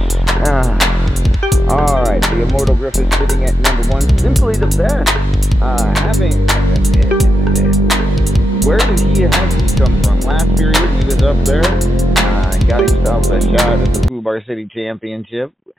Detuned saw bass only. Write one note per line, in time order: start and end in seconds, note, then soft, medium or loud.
0.10 1.33 F1 loud
1.52 2.75 F1 loud
2.94 3.66 F1 loud
3.65 4.02 D#1 medium
4.00 4.35 C2 medium
4.36 5.59 G1 loud
5.60 5.76 G1 loud
5.78 7.01 G1 loud
7.20 8.43 G1 medium
8.62 9.34 G1 loud
9.33 9.70 F1 medium
9.68 10.03 D1 medium
10.04 11.27 F1 loud
11.28 11.44 F1 loud
11.46 12.69 F1 loud
12.88 14.08 F1 loud